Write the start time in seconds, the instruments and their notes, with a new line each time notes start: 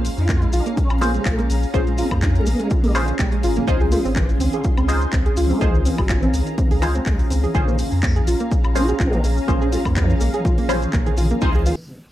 Already playing: synth stab C#4 F4 G#4 C5, string machine C#4 G#4 F5 A#5
0.05 open hi-hat, maracas
0.18 sub bass F2, maracas
0.29 synth arpeggio sound A#3, kick, clap, closed hi-hat, maracas
0.42 synth arpeggio sound G#3, closed hi-hat, maracas
0.53 sub bass A#1, synth arpeggio sound F4, open hi-hat, maracas
0.66 synth arpeggio sound A#3, closed hi-hat, maracas
0.77 kick, closed hi-hat, maracas
0.90 sub bass A#1, high woodblock, maracas
1.01 synth arpeggio sound A#3, synth stab C#4 F4 G#4 C5, open hi-hat, maracas
1.14 synth arpeggio sound G#3, closed hi-hat, maracas
1.25 sub bass A#1, synth arpeggio sound F4, kick, clap, closed hi-hat, maracas
1.39 synth arpeggio sound A#3, closed hi-hat, maracas
1.50 sub bass A#1, open hi-hat, maracas
1.63 maracas
1.74 sub bass A#1, synth arpeggio sound A#3, synth stab C#4 F4 G#4 C5, kick, closed hi-hat, maracas
1.87 synth arpeggio sound G#3, closed hi-hat, maracas
1.98 synth arpeggio sound F4, open hi-hat, maracas
2.11 sub bass F2, synth arpeggio sound A#3, kick, closed hi-hat, high woodblock, maracas
2.22 kick, clap, closed hi-hat, maracas
2.35 closed hi-hat, maracas
2.46 sub bass A#1, synth arpeggio sound A#3, open hi-hat, maracas
2.60 synth arpeggio sound G#3, closed hi-hat, maracas
2.70 synth arpeggio sound F4, kick, closed hi-hat, maracas
2.84 sub bass A#1, synth arpeggio sound A#3, open hi-hat, maracas
2.95 synth stab C#4 F4 G#4 C5, open hi-hat, high woodblock, maracas
3.08 closed hi-hat, maracas
3.19 sub bass A#1, synth arpeggio sound A#3, kick, clap, closed hi-hat, maracas
3.32 synth arpeggio sound G#3, closed hi-hat, maracas
3.43 sub bass G#1, synth arpeggio sound F4, open hi-hat, maracas
3.56 synth arpeggio sound A#3, closed hi-hat, maracas
3.67 sub bass C#2, synth arpeggio sound C4, synth stab D#4 F4 G#4 C5, string machine F5 C6, kick, closed hi-hat, maracas
3.81 synth arpeggio sound G#4, maracas
3.92 synth arpeggio sound F4, open hi-hat, maracas
4.05 sub bass G#1, synth arpeggio sound C4, maracas
4.16 kick, clap, closed hi-hat, maracas
4.29 closed hi-hat, maracas
4.40 sub bass C#2, synth arpeggio sound C4, open hi-hat, maracas
4.53 synth arpeggio sound G#4, closed hi-hat, maracas
4.64 synth arpeggio sound F4, kick, closed hi-hat, maracas
4.77 sub bass C#2, synth arpeggio sound C4, high woodblock, maracas
4.88 synth stab D#4 F4 G#4 C5, open hi-hat, maracas
5.02 closed hi-hat, maracas
5.12 sub bass C#2, synth arpeggio sound C4, kick, clap, closed hi-hat, maracas
5.26 synth arpeggio sound G#4, closed hi-hat, maracas
5.37 sub bass C#2, synth arpeggio sound F4, open hi-hat, maracas
5.50 synth arpeggio sound C4, maracas
5.61 sub bass C#2, synth stab D#4 F4 G#4 C5, string machine A#5, kick, closed hi-hat, maracas
5.75 maracas
5.85 synth arpeggio sound C4, open hi-hat, maracas
5.98 sub bass G#1, synth arpeggio sound G#4, kick, high woodblock, maracas
6.09 synth arpeggio sound F4, kick, clap, closed hi-hat, maracas
6.22 synth arpeggio sound C4, closed hi-hat, maracas
6.34 sub bass C#2, open hi-hat, maracas
6.47 closed hi-hat, maracas
6.58 synth arpeggio sound C4, kick, closed hi-hat, maracas
6.71 sub bass C#2, synth arpeggio sound G#4, open hi-hat, maracas
6.82 synth stab D#4 F4 G#4 C5, synth arpeggio sound F4, open hi-hat, high woodblock, maracas
6.95 synth arpeggio sound C4, closed hi-hat, maracas
7.06 sub bass C#2, kick, clap, closed hi-hat, maracas
7.19 closed hi-hat, maracas
7.30 sub bass C#2, synth arpeggio sound C4, open hi-hat, maracas
7.43 synth arpeggio sound G#4, maracas
7.55 sub bass A#1, synth stab C#4 F4 G#4 C5, string machine C#4 G#4 A#5, synth arpeggio sound F4, kick, closed hi-hat, maracas
7.68 synth arpeggio sound A#3, maracas
7.79 open hi-hat, maracas
7.92 sub bass F2, maracas
8.03 synth arpeggio sound A#3, kick, clap, closed hi-hat, maracas
8.16 synth arpeggio sound G#4, closed hi-hat, maracas
8.27 sub bass A#1, synth arpeggio sound F4, open hi-hat, maracas
8.40 synth arpeggio sound A#3, closed hi-hat, maracas
8.52 kick, closed hi-hat, maracas
8.64 sub bass A#1, high woodblock, maracas
8.75 synth arpeggio sound A#3, synth stab C#4 F4 G#4 C5, open hi-hat, maracas
8.89 synth arpeggio sound G#4, closed hi-hat, maracas
9.00 sub bass A#1, synth arpeggio sound F4, kick, clap, closed hi-hat, maracas
9.13 synth arpeggio sound A#3, closed hi-hat, maracas
9.24 sub bass A#1, open hi-hat, maracas
9.37 maracas
9.48 sub bass A#1, synth arpeggio sound A#3, synth stab C#4 F4 G#4 C5, kick, closed hi-hat, maracas
9.61 synth arpeggio sound G#4, maracas
9.72 synth arpeggio sound F4, open hi-hat, maracas
9.85 sub bass F2, synth arpeggio sound A#3, kick, high woodblock, maracas
9.96 kick, clap, closed hi-hat, maracas
10.10 closed hi-hat, maracas
10.21 sub bass A#1, synth arpeggio sound A#3, open hi-hat, maracas
10.34 synth arpeggio sound G#4, closed hi-hat, maracas
10.45 synth arpeggio sound F4, kick, closed hi-hat, maracas
10.58 sub bass A#1, synth arpeggio sound A#3, open hi-hat, maracas
10.69 synth stab C#4 F4 G#4 C5, open hi-hat, high woodblock, maracas
10.82 closed hi-hat, maracas
10.93 sub bass A#1, synth arpeggio sound A#3, kick, clap, closed hi-hat, maracas
11.06 synth arpeggio sound G#4, closed hi-hat, maracas
11.17 sub bass A#1, synth arpeggio sound F4, open hi-hat, maracas
11.31 synth arpeggio sound A#3, closed hi-hat, maracas
11.41 sub bass C#2, synth arpeggio sound C4, string machine C#4 C6, synth stab D#4 F4 G#4 C5, kick, closed hi-hat, maracas
11.54 synth arpeggio sound G#4, maracas
11.66 synth arpeggio sound F4, open hi-hat, maracas